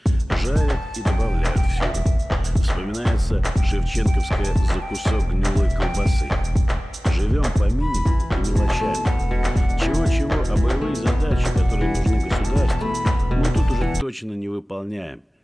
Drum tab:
SH |xx-xxx-xxx-xxx-x|xx-xxx-xxx-xxx-x|xx-xxx-xxx-xxx-x|xx-xxx-xxx-xxx-x|
CP |--x--x--x--x--x-|--x--x--x--x----|--x--x--x--x--x-|--x--x--x--x----|
BD |o-o-o---o---o---|o-o-o---o-o-o---|o-o-o---o---o---|o-o-o---o-o-o---|

SH |xx-xxx-xxx-xxx-x|xx-xxx-xxx-xxx-x|xx-xxx-xxx-xxx-x|
CP |--x--x--x--x--x-|--x--x--x--x----|--x--x--x--x----|
BD |o-o-o---o---o---|o-o-o---o-o-o---|o-o-o---o---o---|